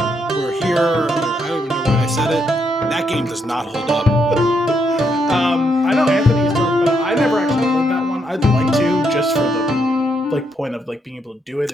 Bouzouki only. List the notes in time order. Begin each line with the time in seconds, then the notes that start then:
0.00 F4
0.30 G4
0.61 F4
0.76 E4
1.09 F4
1.16 E4
1.22 F4
1.39 G4
1.70 F4
1.85 C4
2.17 D4
2.25 E4
2.31 D4
2.48 E4
3.74 C4
3.89 D4
4.36 F4
4.67 E4
4.99 D4
5.30 C4
5.92 C4
6.07 D4
6.50 G4
6.55 F4
6.86 E4
7.17 D4
7.49 C4
7.58 A#3
7.62 C4
8.42 C4
8.68 E4
8.73 D4
9.04 E4
9.35 D4
9.68 C4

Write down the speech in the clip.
were here. Or I don't even know when I said it. That game does not hold up. Um, I know Anthony has talked about it. I never actually played that one. I'd like to just for the like point of like being able to do it.